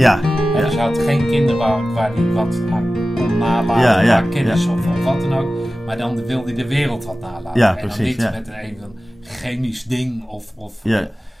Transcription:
0.00 0.21 A#2 medium
0.00 0.21 F3 medium
0.00 0.21 D4 soft
0.00 0.21 F4 soft
0.00 0.21 C5 soft
0.23 1.66 D#3 medium
0.23 0.71 G4 medium
0.37 0.72 G#4 medium
0.71 1.96 A#3 medium
0.71 0.99 A#4 medium
0.99 1.19 G4 medium
1.19 1.66 A#2 medium
1.19 1.47 A#4 medium
1.48 3.18 C5 loud
1.68 3.14 A#2 medium
1.96 2.94 A#3 soft
2.17 2.67 F3 medium
2.17 2.44 F4 soft
2.45 3.15 F4 soft
2.68 3.15 F3 medium
2.95 3.19 A#3 soft
3.17 4.75 A#2 medium
3.17 3.45 F3 soft
3.17 4.23 D4 soft
3.17 3.29 F4 medium
3.29 3.97 G#4 medium
3.44 3.97 F3 medium
3.44 3.67 A#4 medium
3.68 4.78 A#4 medium
3.98 4.51 F3 medium
4.24 4.76 D4 soft
4.53 4.82 F3 medium
4.78 9.60 A#2 medium
4.83 9.65 F3 soft
4.88 5.64 D4 soft
4.92 5.71 F4 soft
4.92 5.64 A#4 medium
5.65 9.67 A#4 medium
5.71 9.70 D5 soft

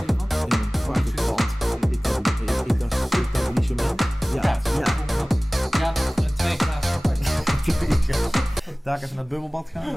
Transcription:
0.09 kick loud
0.09 closed hi-hat medium
0.20 closed hi-hat soft
0.31 0.44 D#2 loud
0.31 open hi-hat loud
0.41 closed hi-hat soft
0.52 kick loud
0.52 clap loud
0.52 closed hi-hat medium
0.63 closed hi-hat soft
0.74 0.87 D#2 loud
0.74 kick medium
0.74 open hi-hat loud
0.85 closed hi-hat medium
0.96 kick loud
0.96 clap soft
0.96 closed hi-hat medium
1.07 closed hi-hat soft
1.18 1.31 A#1 loud
1.18 open hi-hat loud
1.28 closed hi-hat soft
1.39 kick loud
1.39 clap loud
1.39 closed hi-hat medium
1.50 closed hi-hat medium
1.61 1.74 A#1 medium
1.61 open hi-hat loud
1.72 closed hi-hat medium
1.83 kick loud
1.83 closed hi-hat medium
1.94 closed hi-hat soft
2.05 2.18 C2 loud
2.05 open hi-hat loud
2.15 closed hi-hat soft
2.26 kick loud
2.26 clap loud
2.26 closed hi-hat medium
2.37 closed hi-hat soft
2.48 2.61 C2 loud
2.48 open hi-hat loud
2.59 closed hi-hat soft
2.70 kick loud
2.70 closed hi-hat medium
2.81 closed hi-hat soft
2.92 3.05 C2 loud
2.92 open hi-hat loud
3.02 open hi-hat medium
3.13 kick loud
3.13 clap loud
3.13 closed hi-hat medium
3.24 closed hi-hat medium
3.35 3.48 C2 loud
3.35 open hi-hat loud
3.46 closed hi-hat soft
3.57 kick loud
3.57 closed hi-hat medium
3.68 closed hi-hat soft
3.78 3.92 A#1 loud
3.78 open hi-hat loud
3.89 closed hi-hat medium
4.00 kick loud
4.00 clap loud
4.00 closed hi-hat medium
4.11 closed hi-hat soft
4.22 4.35 A#1 loud
4.22 kick medium
4.22 open hi-hat loud
4.33 closed hi-hat soft
4.44 kick loud
4.44 clap soft
4.44 closed hi-hat medium
4.55 closed hi-hat soft
4.65 4.79 A#1 medium
4.65 open hi-hat loud
4.76 closed hi-hat soft
4.87 kick loud
4.87 clap loud
4.87 closed hi-hat medium
4.98 closed hi-hat soft
5.09 5.22 A#1 medium
5.09 open hi-hat loud
5.20 closed hi-hat soft
5.31 kick loud
5.31 closed hi-hat medium
5.31 tambourine soft
5.42 closed hi-hat soft
5.42 tambourine soft
5.52 5.66 C2 loud
5.52 open hi-hat loud
5.52 tambourine medium
5.63 closed hi-hat medium
5.63 tambourine soft
5.74 kick loud
5.74 clap loud
5.74 closed hi-hat medium
5.74 tambourine soft
5.85 closed hi-hat soft
5.85 tambourine soft
5.96 6.09 C2 loud
5.96 open hi-hat loud
5.96 tambourine medium
6.07 closed hi-hat soft
6.07 tambourine soft
6.18 kick loud
6.18 closed hi-hat medium
6.18 tambourine soft
6.29 closed hi-hat soft
6.29 tambourine soft
6.39 6.53 F2 medium
6.39 open hi-hat loud
6.39 tambourine medium
6.50 open hi-hat medium
6.50 tambourine soft
6.61 kick loud
6.61 clap loud
6.61 closed hi-hat medium
6.61 tambourine soft
6.72 closed hi-hat soft
6.72 tambourine soft
6.83 6.96 F2 loud
6.83 open hi-hat loud
6.83 tambourine medium
6.94 closed hi-hat medium
7.05 kick loud
7.05 closed hi-hat medium
7.05 tambourine soft
7.15 closed hi-hat soft
7.15 tambourine soft
7.26 7.40 D#2 loud
7.26 open hi-hat loud
7.26 tambourine medium
7.37 closed hi-hat medium
7.37 tambourine soft
7.48 kick loud
7.48 clap loud
7.48 closed hi-hat medium
7.48 tambourine soft
7.59 closed hi-hat soft
7.59 tambourine soft
7.70 7.83 D#2 loud
7.70 kick medium
7.70 open hi-hat loud
7.70 tambourine medium
7.81 closed hi-hat medium
7.81 tambourine soft
7.92 kick loud
7.92 clap soft
7.92 closed hi-hat medium
7.92 tambourine soft
8.02 closed hi-hat soft
8.02 tambourine soft
8.13 8.26 A#1 loud
8.13 open hi-hat loud
8.13 tambourine medium
8.24 closed hi-hat soft
8.24 tambourine soft
8.35 kick loud
8.35 clap loud
8.35 closed hi-hat medium
8.35 tambourine soft
8.46 closed hi-hat soft
8.46 tambourine soft

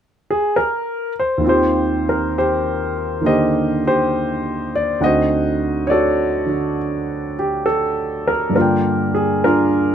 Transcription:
0.31 0.57 G#4 medium
0.56 1.12 A#4 medium
1.20 1.43 C5 medium
1.38 4.97 D#2 soft
1.38 3.20 D#3 soft
1.44 4.99 C4 soft
1.44 5.01 F4 soft
1.44 2.36 G4 medium
1.49 2.03 C5 medium
2.09 2.35 A#4 medium
2.38 3.24 G4 medium
2.38 3.25 C5 medium
3.21 4.99 D3 soft
3.21 4.99 D#3 soft
3.21 5.00 A#3 soft
3.26 3.86 G4 medium
3.26 3.86 C5 medium
3.26 3.81 D#5 medium
3.87 4.98 G4 medium
3.87 4.70 C5 medium
4.76 5.02 D5 medium
5.00 8.55 D2 soft
5.00 6.45 D3 soft
5.00 8.56 C4 soft
5.00 8.56 D#4 soft
5.00 5.82 D#5 medium
5.00 8.56 F#5 soft
5.05 5.89 F#4 medium
5.05 6.76 C5 medium
5.87 7.64 F#4 medium
5.87 5.90 C#5 medium
5.87 7.35 D5 medium
5.91 7.64 A4 medium
6.46 8.51 D3 soft
6.46 8.55 D4 soft
7.39 7.65 G4 medium
7.66 8.29 A4 medium
8.27 8.53 A#4 medium
8.50 9.94 G2 soft
8.50 9.94 D3 soft
8.55 9.94 A#3 soft
8.55 9.44 D4 soft
8.55 9.44 F4 soft
8.55 9.12 A#4 medium
8.61 9.94 G5 soft
9.15 9.44 G#4 medium
9.44 9.94 D4 medium
9.44 9.94 F4 medium
9.44 9.94 A#4 medium

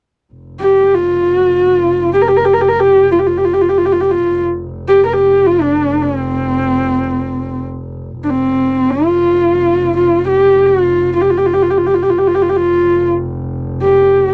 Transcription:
0.32 4.25 F1 soft
0.60 0.96 G4 medium
0.95 1.38 F4 medium
1.38 1.49 F#4 medium
1.49 2.13 F4 medium
2.14 2.23 G4 medium
2.21 2.30 A#4 medium
2.28 2.38 G4 medium
2.37 2.47 A#4 medium
2.45 2.55 G4 medium
2.53 2.63 A#4 medium
2.61 2.71 G4 medium
2.69 2.81 A#4 medium
2.80 3.11 G4 medium
3.12 3.21 F4 medium
3.19 3.28 G4 medium
3.27 3.39 F4 soft
3.37 3.46 G4 medium
3.45 3.55 F4 medium
3.54 3.63 G4 medium
3.61 3.71 F4 soft
3.69 3.79 G4 medium
3.78 3.87 F4 medium
3.86 3.94 G4 medium
3.93 4.02 F4 soft
4.01 4.12 G4 medium
4.11 4.42 F4 medium
4.26 8.19 F1 medium
4.88 5.04 G4 medium
5.05 5.15 A#4 medium
5.13 5.47 G4 medium
5.46 5.63 F4 medium
5.61 6.04 D4 medium
6.02 7.65 C4 medium
8.20 12.12 F1 medium
8.24 8.31 D4 soft
8.30 8.92 C4 medium
8.90 9.97 F4 medium
9.97 10.26 F4 medium
10.28 10.68 G4 medium
10.66 11.13 F4 medium
11.15 11.23 F4 medium
11.21 11.32 G4 medium
11.31 11.39 F4 medium
11.38 11.48 G4 medium
11.46 11.55 F4 medium
11.54 11.64 G4 medium
11.63 11.72 F4 medium
11.71 11.80 G4 medium
11.78 11.88 F4 medium
11.87 11.96 G4 medium
11.94 12.04 F4 soft
12.03 12.12 G4 medium
12.10 14.33 F1 medium
12.10 12.20 F4 medium
12.18 12.29 G4 medium
12.27 12.36 F4 medium
12.35 12.44 G4 medium
12.42 12.51 F4 medium
12.50 12.58 G4 medium
12.57 13.09 F4 medium
13.83 14.33 G4 medium

